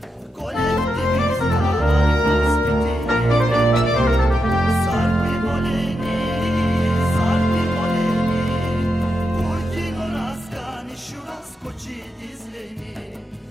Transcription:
0.51 cello section F2, lute C4 F4, violin section A4
0.55 double bass section F1, lute F2, viola section C4, oboe A4, violin section A5
0.77 viola section C4, oboe C5, violin section C5 C6
0.87 oboe A#4, violin section A#4 A#5
0.97 double bass section F1, cello section F2, lute F2, viola section C4, oboe C5, violin section C5 C6
1.19 viola section C4, oboe D5, violin section D5 D6
1.30 oboe C5, violin section C5 C6
1.40 double bass section F1, cello section F2, lute F2, viola section C4, oboe A#4, violin section A#4 A#5
1.50 oboe A4, violin section A4 A5
1.61 viola section C4, oboe G4, violin section G4 G5
1.72 oboe A4, violin section A4 A5
1.78 double bass section D2, lute A#3 D4 F4
1.82 cello section D2, lute D2, viola section D4, oboe A#4, violin section A#4 A#5
2.04 viola section D4
2.24 cello section D2, double bass section D2, lute D2, viola section D4
2.46 viola section D4
2.66 double bass section D2, cello section D2, lute D2, viola section D4
2.88 viola section D4
3.05 double bass section A#1, cello section A#2, lute A#3 D4 F4, violin section A#4, oboe A#4
3.09 lute A#2, viola section D4, violin section A#5
3.30 viola section D4, oboe D5, violin section D5 D6
3.40 oboe C5, violin section C5 C6
3.48 cello section A#2, lute A#3 D4 G4, oboe D5
3.52 double bass section A#1, lute A#2, viola section D4, violin section D5 D6
3.73 viola section D4, oboe E5, violin section E5 E6
3.85 oboe D5, violin section D5 D6
3.92 lute A#3 E4 G4, oboe C5, violin section C5
3.96 double bass section C2, lute C3, cello section C3, viola section A#3, violin section C6
4.07 oboe A#4, violin section A#4 A#5
4.18 viola section A#3, oboe A4, violin section A4 A5
4.30 oboe G4, violin section G4 G5
4.39 cello section F2, lute A3 C4 F4, viola section A3, oboe G4
4.43 double bass section F1, lute F2, violin section G4 G5
4.67 viola section A3
4.92 double bass section F1, cello section F2, lute F2, viola section A3, oboe F4, violin section F4 F5
5.18 viola section A3
5.44 double bass section F1, cello section F2, lute F2, viola section A3
5.72 viola section A3
5.98 double bass section F1, cello section F2, lute F3, viola section A3, violin section F4 F5, oboe C5
6.07 lute A3
6.13 lute C4
6.21 lute F4
6.27 lute C5

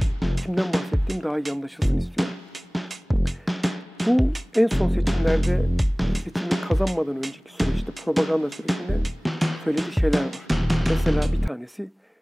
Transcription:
0.01 kick, closed hi-hat
0.22 detuned saw bass F1, snare
0.37 closed hi-hat
0.58 snare
0.73 snare, closed hi-hat
0.93 kick
1.10 closed hi-hat
1.45 closed hi-hat
1.82 detuned saw bass F1, kick, closed hi-hat
2.18 snare, closed hi-hat
2.55 closed hi-hat
2.75 snare
2.91 closed hi-hat
3.10 detuned saw bass F1, kick
3.27 closed hi-hat
3.48 snare
3.63 snare, closed hi-hat
4.00 snare, closed hi-hat
4.19 kick
4.35 closed hi-hat
4.54 closed hi-hat
4.71 detuned saw bass F1, snare, closed hi-hat
5.07 snare, closed hi-hat
5.27 snare
5.43 closed hi-hat
5.79 kick, closed hi-hat
5.99 detuned saw bass D#1, snare
6.15 closed hi-hat
6.35 snare
6.51 snare, closed hi-hat
6.71 kick
6.87 closed hi-hat
7.23 closed hi-hat
7.60 detuned saw bass D#1, snare, closed hi-hat
7.97 closed hi-hat
8.16 snare, closed hi-hat
8.52 closed hi-hat
8.68 snare, closed hi-hat
8.89 detuned saw bass D#1
9.05 closed hi-hat
9.25 snare
9.41 snare, closed hi-hat
9.77 snare, closed hi-hat
9.97 kick
10.13 snare, closed hi-hat
10.33 closed hi-hat
10.50 detuned saw bass D#1, snare, closed hi-hat
10.70 snare, closed hi-hat
10.86 snare, closed hi-hat
11.06 detuned saw bass D#1, snare
11.22 detuned saw bass D#1, closed hi-hat

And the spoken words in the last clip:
kimden bahsettiğim daha iyi anlaşılsın istiyorum. Bu en son seçimlerde seçimi kazanmadan önceki süreçte propaganda sürecinde söylediği şeyler var. Mesela bir tanesi